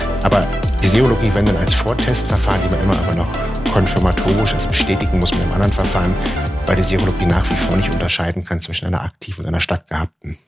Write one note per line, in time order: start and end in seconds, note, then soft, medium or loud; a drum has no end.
0.01 0.30 E1 medium
0.01 1.66 E3 medium
0.01 1.66 B3 medium
0.01 1.66 D4 medium
0.01 0.14 D4 medium
0.01 0.14 E4 medium
0.01 3.31 G4 medium
0.01 0.14 G4 medium
0.01 0.14 B4 medium
0.01 0.25 D5 loud
0.01 0.14 E5 medium
0.01 closed hi-hat medium
0.01 ride soft
0.21 closed hi-hat medium
0.32 0.61 E1 loud
0.32 0.54 D4 medium
0.32 0.54 E4 medium
0.32 0.54 G4 medium
0.32 0.54 B4 medium
0.32 0.54 G5 loud
0.32 0.54 G5 medium
0.32 snare medium
0.42 closed hi-hat medium
0.53 0.77 E5 loud
0.63 0.82 E1 medium
0.63 0.82 D4 loud
0.63 0.82 E4 loud
0.63 0.82 G4 medium
0.63 0.82 B4 medium
0.63 0.82 G5 loud
0.63 kick loud
0.63 open hi-hat medium
0.68 closed hi-hat medium
0.74 closed hi-hat soft
0.79 closed hi-hat medium
0.84 1.03 E1 medium
0.84 1.02 D4 loud
0.84 1.02 E4 medium
0.84 1.02 G4 medium
0.84 1.02 B4 medium
0.84 1.00 D5 medium
0.84 1.02 E5 loud
0.84 snare loud
0.84 closed hi-hat medium
0.84 ride soft
0.94 snare medium
1.05 1.34 E1 medium
1.05 1.34 D4 medium
1.05 1.34 E4 medium
1.05 1.34 G4 medium
1.05 1.37 B4 loud
1.05 1.34 B4 medium
1.05 1.34 G5 loud
1.05 1.34 G5 medium
1.05 closed hi-hat medium
1.26 closed hi-hat medium
1.36 1.65 E1 loud
1.36 1.65 D4 medium
1.36 1.65 E4 medium
1.36 1.65 G4 medium
1.36 1.65 B4 medium
1.36 1.65 D5 medium
1.36 kick medium
1.46 1.63 B4 medium
1.46 snare medium
1.46 closed hi-hat medium
1.67 1.97 A1 loud
1.67 3.32 A3 medium
1.67 6.63 C4 medium
1.67 1.81 C4 medium
1.67 1.81 G4 medium
1.67 1.81 A4 medium
1.67 1.81 B4 medium
1.67 1.84 E5 loud
1.67 1.81 E5 medium
1.67 kick loud
1.67 closed hi-hat medium
1.67 ride medium
1.88 closed hi-hat medium
1.99 2.28 A1 loud
1.99 2.20 C4 medium
1.99 2.20 G4 medium
1.99 2.20 A4 medium
1.99 2.20 B4 medium
1.99 2.20 G5 medium
1.99 snare medium
2.09 closed hi-hat medium
2.30 2.49 A1 loud
2.30 2.48 C4 medium
2.30 2.48 G4 medium
2.30 2.48 A4 medium
2.30 2.48 B4 medium
2.30 2.48 G5 loud
2.30 kick loud
2.30 open hi-hat medium
2.35 closed hi-hat medium
2.41 closed hi-hat soft
2.46 closed hi-hat medium
2.51 2.70 A1 loud
2.51 2.69 C4 loud
2.51 2.69 G4 medium
2.51 2.69 A4 medium
2.51 2.69 B4 medium
2.51 2.69 E5 loud
2.51 snare loud
2.51 closed hi-hat medium
2.51 ride soft
2.61 2.94 E5 medium
2.71 2.80 A1 medium
2.71 2.81 C4 medium
2.71 2.81 G4 medium
2.71 2.81 A4 medium
2.71 2.81 B4 medium
2.71 2.81 D5 medium
2.71 closed hi-hat medium
2.82 3.05 A1 loud
2.82 3.00 C4 medium
2.82 3.00 G4 medium
2.82 3.00 A4 medium
2.82 3.00 B4 medium
2.82 3.00 G5 medium
2.92 snare medium
2.92 closed hi-hat medium
3.03 3.32 A2 loud
3.03 3.32 C4 medium
3.03 3.32 G4 medium
3.03 3.32 A4 medium
3.03 3.32 B4 medium
3.03 3.27 E5 loud
3.03 3.32 G5 medium
3.03 3.32 G5 loud
3.13 kick medium
3.13 closed hi-hat medium
3.34 3.63 D1 loud
3.34 4.99 D3 medium
3.34 4.99 D4 medium
3.34 3.48 D4 medium
3.34 6.64 F4 medium
3.34 3.48 F4 medium
3.34 3.48 A4 medium
3.34 3.48 C5 medium
3.34 3.58 E5 loud
3.34 3.48 E5 medium
3.34 closed hi-hat medium
3.34 ride soft
3.55 closed hi-hat medium
3.66 3.95 D1 loud
3.66 3.87 D4 medium
3.66 3.87 F4 medium
3.66 3.87 A4 medium
3.66 3.87 C5 medium
3.66 3.87 F5 medium
3.66 snare medium
3.76 closed hi-hat medium
3.86 4.10 F5 loud
3.96 4.15 D1 loud
3.96 4.15 D4 loud
3.96 4.15 F4 medium
3.96 4.15 A4 medium
3.96 4.15 C5 medium
3.96 4.15 F5 loud
3.96 kick loud
3.96 open hi-hat medium
4.02 closed hi-hat medium
4.07 closed hi-hat soft
4.12 closed hi-hat medium
4.17 4.36 D1 medium
4.17 4.36 D4 loud
4.17 4.36 F4 medium
4.17 4.36 A4 medium
4.17 4.36 C5 medium
4.17 4.36 E5 loud
4.17 4.34 F5 medium
4.17 snare loud
4.17 closed hi-hat medium
4.17 ride soft
4.28 snare medium
4.38 4.47 D1 loud
4.38 4.47 D4 medium
4.38 4.47 F4 medium
4.38 4.47 A4 medium
4.38 4.47 C5 medium
4.38 4.47 D5 medium
4.38 4.71 F5 loud
4.38 closed hi-hat medium
4.49 4.71 D1 loud
4.49 4.67 D4 medium
4.49 4.67 F4 medium
4.49 4.67 A4 medium
4.49 4.67 C5 medium
4.49 4.67 F5 medium
4.59 closed hi-hat medium
4.70 4.99 D2 loud
4.70 4.98 D4 medium
4.70 4.98 F4 medium
4.70 4.98 A4 medium
4.70 4.98 C5 medium
4.70 4.98 F5 loud
4.70 4.98 F5 medium
4.70 kick medium
4.80 4.96 G5 medium
4.80 snare medium
4.80 closed hi-hat medium
5.01 5.30 D1 loud
5.01 6.66 G3 medium
5.01 5.14 D4 medium
5.01 5.14 G4 medium
5.01 5.14 A4 medium
5.01 5.17 F5 loud
5.01 5.14 F5 medium
5.01 kick loud
5.01 closed hi-hat medium
5.01 ride soft
5.22 closed hi-hat medium
5.32 5.61 D1 loud
5.32 5.54 D4 medium
5.32 5.54 G4 medium
5.32 5.54 A4 medium
5.32 5.54 C5 medium
5.32 5.54 G5 medium
5.32 snare medium
5.42 closed hi-hat medium
5.63 5.82 D1 medium
5.63 5.82 D4 medium
5.63 5.82 G4 medium
5.63 5.82 A4 medium
5.63 5.82 C5 medium
5.63 5.82 G5 loud
5.63 kick loud
5.63 open hi-hat loud
5.69 closed hi-hat medium
5.74 closed hi-hat soft
5.79 closed hi-hat medium
5.84 6.03 D1 loud
5.84 6.02 D4 loud
5.84 6.02 G4 medium
5.84 6.02 A4 medium
5.84 6.02 C5 medium
5.84 6.02 F5 loud
5.84 snare loud
5.84 closed hi-hat medium
5.84 ride soft
5.95 6.27 F5 medium
6.05 6.13 D1 medium
6.05 6.14 D4 medium
6.05 6.14 G4 medium
6.05 6.14 A4 medium
6.05 6.14 C5 medium
6.05 6.14 E5 medium
6.05 closed hi-hat medium
6.15 6.34 D1 loud
6.15 6.33 D4 medium
6.15 6.33 G4 medium
6.15 6.33 A4 medium
6.15 6.33 C5 medium
6.15 6.33 G5 loud
6.15 6.33 G5 medium
6.26 snare medium
6.26 closed hi-hat medium
6.36 6.65 D2 loud
6.36 6.65 D4 medium
6.36 6.65 G4 medium
6.36 6.65 A4 medium
6.36 6.65 C5 medium
6.36 6.61 F5 medium
6.36 6.65 G5 medium
6.36 6.65 G5 loud
6.46 kick medium
6.46 closed hi-hat medium
6.67 6.96 E1 loud
6.67 8.07 E3 medium
6.67 8.07 B3 medium
6.67 8.07 D4 medium
6.67 6.81 D4 medium
6.67 6.81 E4 medium
6.67 8.07 G4 medium
6.67 6.81 G4 medium
6.67 6.81 B4 medium
6.67 6.81 E5 medium
6.67 6.92 E5 loud
6.67 closed hi-hat medium
6.67 ride soft
6.88 closed hi-hat medium
6.99 7.28 E1 loud
6.99 7.20 D4 medium
6.99 7.20 E4 medium
6.99 7.20 G4 medium
6.99 7.20 B4 medium
6.99 7.20 G5 medium
6.99 snare medium
7.09 closed hi-hat medium
7.20 7.44 G5 loud
7.30 7.49 E1 loud
7.30 7.48 D4 loud
7.30 7.48 E4 medium
7.30 7.48 G4 medium
7.30 7.48 B4 medium
7.30 7.48 G5 loud
7.30 kick loud
7.30 open hi-hat loud
7.35 closed hi-hat medium
7.40 closed hi-hat medium
7.46 closed hi-hat medium
7.50 7.69 E1 loud
7.50 7.69 D4 loud
7.50 7.69 E4 medium
7.50 7.69 G4 medium
7.50 7.69 B4 medium
7.50 7.69 E5 loud
7.50 7.67 G5 medium
7.50 snare loud
7.50 closed hi-hat medium
7.50 ride soft
7.61 snare medium
7.71 8.01 E1 medium
7.71 8.00 D4 medium
7.71 8.00 E4 medium
7.71 8.00 G4 medium
7.71 8.00 B4 medium
7.71 8.04 E5 loud
7.71 8.00 G5 medium
7.71 8.00 G5 loud
7.71 closed hi-hat medium
7.82 snare soft
7.92 closed hi-hat medium
8.03 8.07 E1 loud
8.03 8.07 D4 medium
8.03 8.07 E4 medium
8.03 8.07 G4 medium
8.03 8.07 B4 medium
8.03 8.07 D5 medium
8.03 kick medium